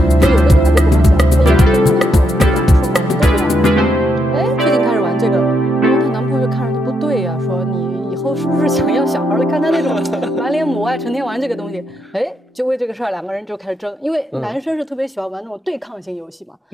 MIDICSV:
0, 0, Header, 1, 5, 480
1, 0, Start_track
1, 0, Key_signature, -1, "minor"
1, 0, Tempo, 545455
1, 1398, Time_signature, 4, 2, 24, 8
1, 12451, End_track
2, 0, Start_track
2, 0, Title_t, "Synth keys"
2, 0, Program_c, 0, 88
2, 0, Control_c, 0, 64, 127
2, 0, Note_on_c, 0, 55, 89
2, 0, Note_on_c, 0, 62, 79
2, 0, Note_on_c, 0, 64, 75
2, 0, Note_on_c, 0, 65, 77
2, 0, Note_on_c, 0, 72, 95
2, 98, Note_off_c, 0, 72, 0
2, 189, Note_off_c, 0, 55, 0
2, 189, Note_on_c, 0, 55, 87
2, 192, Note_off_c, 0, 62, 0
2, 192, Note_on_c, 0, 62, 77
2, 198, Note_off_c, 0, 64, 0
2, 198, Note_on_c, 0, 64, 80
2, 202, Note_off_c, 0, 65, 0
2, 202, Note_on_c, 0, 65, 78
2, 207, Note_on_c, 0, 72, 98
2, 966, Note_off_c, 0, 55, 0
2, 968, Note_off_c, 0, 62, 0
2, 971, Note_off_c, 0, 64, 0
2, 973, Note_off_c, 0, 65, 0
2, 975, Note_off_c, 0, 72, 0
2, 1282, Note_on_c, 0, 55, 89
2, 1285, Note_on_c, 0, 62, 83
2, 1290, Note_on_c, 0, 64, 82
2, 1295, Note_on_c, 0, 65, 85
2, 1299, Note_on_c, 0, 67, 93
2, 1373, Note_off_c, 0, 55, 0
2, 1374, Note_off_c, 0, 62, 0
2, 1377, Note_off_c, 0, 64, 0
2, 1379, Note_off_c, 0, 65, 0
2, 1381, Note_off_c, 0, 67, 0
2, 1389, Note_on_c, 0, 55, 85
2, 1394, Note_on_c, 0, 62, 77
2, 1398, Note_on_c, 0, 64, 77
2, 1403, Note_on_c, 0, 65, 78
2, 1407, Note_on_c, 0, 67, 76
2, 1464, Note_on_c, 0, 69, 97
2, 1465, Note_off_c, 0, 67, 0
2, 1979, Note_off_c, 0, 55, 0
2, 1981, Note_off_c, 0, 62, 0
2, 1984, Note_off_c, 0, 64, 0
2, 1986, Note_off_c, 0, 65, 0
2, 2017, Note_off_c, 0, 69, 0
2, 2109, Note_on_c, 0, 55, 87
2, 2115, Note_on_c, 0, 62, 76
2, 2119, Note_on_c, 0, 64, 79
2, 2124, Note_on_c, 0, 65, 78
2, 2129, Note_on_c, 0, 69, 93
2, 2824, Note_off_c, 0, 62, 0
2, 2828, Note_off_c, 0, 64, 0
2, 2829, Note_on_c, 0, 56, 93
2, 2832, Note_off_c, 0, 65, 0
2, 2834, Note_off_c, 0, 55, 0
2, 2834, Note_on_c, 0, 62, 86
2, 2839, Note_on_c, 0, 64, 84
2, 2843, Note_off_c, 0, 69, 0
2, 2843, Note_on_c, 0, 65, 84
2, 2849, Control_c, 0, 64, 0
2, 2849, Note_on_c, 0, 71, 101
2, 2999, Control_c, 0, 64, 127
2, 3126, Note_off_c, 0, 56, 0
2, 3129, Note_off_c, 0, 62, 0
2, 3131, Note_off_c, 0, 64, 0
2, 3133, Note_off_c, 0, 65, 0
2, 3136, Note_off_c, 0, 71, 0
2, 3201, Note_on_c, 0, 56, 93
2, 3205, Note_on_c, 0, 62, 84
2, 3210, Note_on_c, 0, 64, 82
2, 3215, Note_on_c, 0, 65, 81
2, 3219, Note_on_c, 0, 71, 101
2, 3292, Note_off_c, 0, 56, 0
2, 3294, Note_off_c, 0, 62, 0
2, 3296, Note_off_c, 0, 64, 0
2, 3299, Note_off_c, 0, 65, 0
2, 3301, Note_off_c, 0, 71, 0
2, 3310, Note_on_c, 0, 57, 87
2, 3313, Note_on_c, 0, 60, 82
2, 3318, Note_on_c, 0, 64, 78
2, 3323, Note_on_c, 0, 67, 80
2, 3328, Note_on_c, 0, 72, 91
2, 3330, Control_c, 0, 64, 0
2, 3500, Control_c, 0, 64, 127
2, 3899, Note_off_c, 0, 57, 0
2, 3901, Note_off_c, 0, 60, 0
2, 3904, Note_off_c, 0, 64, 0
2, 3906, Note_off_c, 0, 67, 0
2, 3909, Note_off_c, 0, 72, 0
2, 4030, Note_on_c, 0, 57, 82
2, 4034, Note_on_c, 0, 60, 82
2, 4038, Note_on_c, 0, 64, 78
2, 4044, Note_on_c, 0, 67, 77
2, 4048, Note_on_c, 0, 74, 97
2, 4807, Note_off_c, 0, 57, 0
2, 4809, Note_off_c, 0, 60, 0
2, 4811, Note_off_c, 0, 64, 0
2, 4814, Note_off_c, 0, 67, 0
2, 4816, Note_off_c, 0, 74, 0
2, 5123, Note_on_c, 0, 57, 90
2, 5127, Note_on_c, 0, 60, 80
2, 5131, Note_on_c, 0, 64, 81
2, 5137, Note_on_c, 0, 67, 80
2, 5141, Note_on_c, 0, 69, 98
2, 5213, Note_off_c, 0, 57, 0
2, 5215, Note_off_c, 0, 60, 0
2, 5217, Note_off_c, 0, 64, 0
2, 5220, Note_off_c, 0, 67, 0
2, 5222, Note_off_c, 0, 69, 0
2, 5249, Control_c, 0, 64, 0
2, 12451, End_track
3, 0, Start_track
3, 0, Title_t, "Analog synth pad"
3, 0, Program_c, 1, 89
3, 0, Note_on_c, 1, 48, 77
3, 0, Note_on_c, 1, 53, 74
3, 0, Note_on_c, 1, 55, 71
3, 0, Note_on_c, 1, 76, 87
3, 1381, Note_off_c, 1, 76, 0
3, 1401, Note_on_c, 1, 67, 89
3, 2806, Note_off_c, 1, 55, 0
3, 2807, Note_off_c, 1, 48, 0
3, 2807, Note_off_c, 1, 53, 0
3, 2839, Note_on_c, 1, 56, 70
3, 2840, Note_on_c, 1, 40, 70
3, 2840, Note_on_c, 1, 50, 65
3, 3301, Note_off_c, 1, 67, 0
3, 3314, Note_off_c, 1, 40, 0
3, 3314, Note_off_c, 1, 50, 0
3, 3314, Note_off_c, 1, 56, 0
3, 3317, Note_on_c, 1, 48, 79
3, 3317, Note_on_c, 1, 57, 70
3, 3317, Note_on_c, 1, 67, 90
3, 7122, Note_off_c, 1, 48, 0
3, 7122, Note_off_c, 1, 57, 0
3, 7122, Note_off_c, 1, 67, 0
3, 7158, Note_on_c, 1, 60, 71
3, 7158, Note_on_c, 1, 67, 86
3, 7159, Note_on_c, 1, 62, 70
3, 7161, Note_on_c, 1, 53, 78
3, 7162, Note_on_c, 1, 64, 70
3, 10256, Note_off_c, 1, 60, 0
3, 10257, Note_off_c, 1, 67, 0
3, 10258, Note_off_c, 1, 62, 0
3, 10259, Note_off_c, 1, 53, 0
3, 10260, Note_off_c, 1, 64, 0
3, 12451, End_track
4, 0, Start_track
4, 0, Title_t, "Sub bass"
4, 0, Program_c, 2, 38
4, 0, Note_on_c, 2, 38, 79
4, 1363, Note_off_c, 2, 38, 0
4, 12451, End_track
5, 0, Start_track
5, 0, Title_t, "Drums"
5, 92, Note_on_c, 9, 82, 54
5, 180, Note_off_c, 9, 82, 0
5, 192, Note_on_c, 9, 61, 79
5, 198, Note_on_c, 9, 82, 89
5, 201, Note_on_c, 9, 36, 89
5, 203, Note_on_c, 9, 37, 79
5, 280, Note_off_c, 9, 61, 0
5, 286, Note_off_c, 9, 82, 0
5, 289, Note_off_c, 9, 36, 0
5, 291, Note_off_c, 9, 37, 0
5, 330, Note_on_c, 9, 82, 43
5, 334, Note_on_c, 9, 60, 58
5, 418, Note_off_c, 9, 82, 0
5, 422, Note_off_c, 9, 60, 0
5, 439, Note_on_c, 9, 36, 118
5, 441, Note_on_c, 9, 82, 72
5, 445, Note_on_c, 9, 64, 68
5, 527, Note_off_c, 9, 36, 0
5, 529, Note_off_c, 9, 82, 0
5, 533, Note_off_c, 9, 64, 0
5, 573, Note_on_c, 9, 82, 48
5, 661, Note_off_c, 9, 82, 0
5, 679, Note_on_c, 9, 82, 88
5, 680, Note_on_c, 9, 37, 93
5, 767, Note_off_c, 9, 82, 0
5, 768, Note_off_c, 9, 37, 0
5, 808, Note_on_c, 9, 61, 71
5, 812, Note_on_c, 9, 82, 54
5, 896, Note_off_c, 9, 61, 0
5, 900, Note_off_c, 9, 82, 0
5, 919, Note_on_c, 9, 36, 90
5, 919, Note_on_c, 9, 82, 78
5, 922, Note_on_c, 9, 60, 65
5, 1007, Note_off_c, 9, 36, 0
5, 1007, Note_off_c, 9, 82, 0
5, 1010, Note_off_c, 9, 60, 0
5, 1050, Note_on_c, 9, 82, 59
5, 1052, Note_on_c, 9, 37, 98
5, 1138, Note_off_c, 9, 82, 0
5, 1140, Note_off_c, 9, 37, 0
5, 1159, Note_on_c, 9, 61, 56
5, 1159, Note_on_c, 9, 82, 96
5, 1247, Note_off_c, 9, 61, 0
5, 1247, Note_off_c, 9, 82, 0
5, 1282, Note_on_c, 9, 61, 65
5, 1293, Note_on_c, 9, 82, 51
5, 1370, Note_off_c, 9, 61, 0
5, 1381, Note_off_c, 9, 82, 0
5, 1396, Note_on_c, 9, 64, 66
5, 1400, Note_on_c, 9, 36, 104
5, 1401, Note_on_c, 9, 82, 90
5, 1484, Note_off_c, 9, 64, 0
5, 1488, Note_off_c, 9, 36, 0
5, 1489, Note_off_c, 9, 82, 0
5, 1534, Note_on_c, 9, 82, 46
5, 1622, Note_off_c, 9, 82, 0
5, 1633, Note_on_c, 9, 64, 69
5, 1641, Note_on_c, 9, 82, 87
5, 1721, Note_off_c, 9, 64, 0
5, 1729, Note_off_c, 9, 82, 0
5, 1771, Note_on_c, 9, 37, 82
5, 1773, Note_on_c, 9, 82, 49
5, 1859, Note_off_c, 9, 37, 0
5, 1861, Note_off_c, 9, 82, 0
5, 1880, Note_on_c, 9, 36, 91
5, 1881, Note_on_c, 9, 60, 78
5, 1884, Note_on_c, 9, 82, 77
5, 1968, Note_off_c, 9, 36, 0
5, 1969, Note_off_c, 9, 60, 0
5, 1972, Note_off_c, 9, 82, 0
5, 2014, Note_on_c, 9, 82, 55
5, 2102, Note_off_c, 9, 82, 0
5, 2112, Note_on_c, 9, 61, 76
5, 2120, Note_on_c, 9, 82, 88
5, 2122, Note_on_c, 9, 36, 84
5, 2125, Note_on_c, 9, 37, 83
5, 2200, Note_off_c, 9, 61, 0
5, 2208, Note_off_c, 9, 82, 0
5, 2210, Note_off_c, 9, 36, 0
5, 2213, Note_off_c, 9, 37, 0
5, 2253, Note_on_c, 9, 82, 45
5, 2255, Note_on_c, 9, 60, 57
5, 2341, Note_off_c, 9, 82, 0
5, 2343, Note_off_c, 9, 60, 0
5, 2359, Note_on_c, 9, 36, 116
5, 2362, Note_on_c, 9, 82, 69
5, 2366, Note_on_c, 9, 64, 68
5, 2447, Note_off_c, 9, 36, 0
5, 2450, Note_off_c, 9, 82, 0
5, 2454, Note_off_c, 9, 64, 0
5, 2495, Note_on_c, 9, 82, 51
5, 2583, Note_off_c, 9, 82, 0
5, 2600, Note_on_c, 9, 82, 84
5, 2601, Note_on_c, 9, 37, 97
5, 2688, Note_off_c, 9, 82, 0
5, 2689, Note_off_c, 9, 37, 0
5, 2727, Note_on_c, 9, 61, 69
5, 2732, Note_on_c, 9, 82, 54
5, 2815, Note_off_c, 9, 61, 0
5, 2820, Note_off_c, 9, 82, 0
5, 2840, Note_on_c, 9, 36, 90
5, 2841, Note_on_c, 9, 82, 73
5, 2842, Note_on_c, 9, 60, 64
5, 2928, Note_off_c, 9, 36, 0
5, 2929, Note_off_c, 9, 82, 0
5, 2930, Note_off_c, 9, 60, 0
5, 2972, Note_on_c, 9, 82, 62
5, 3060, Note_off_c, 9, 82, 0
5, 3080, Note_on_c, 9, 61, 55
5, 3080, Note_on_c, 9, 82, 94
5, 3168, Note_off_c, 9, 61, 0
5, 3168, Note_off_c, 9, 82, 0
5, 3204, Note_on_c, 9, 61, 69
5, 3213, Note_on_c, 9, 82, 53
5, 3292, Note_off_c, 9, 61, 0
5, 3301, Note_off_c, 9, 82, 0
5, 12451, End_track
0, 0, End_of_file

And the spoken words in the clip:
就有个女孩子跟我讲，她原来跟她男朋友就是两个人说好都不要孩子的，哎，最近开始玩这个了。然后她男朋友就看着她不对呀、说你以后是不是想要小孩了？看她那种满脸母爱，成天玩这个东西，哎，就为这个事儿两个人就开始争，因为男生是特别喜欢玩那种对抗性游戏嘛。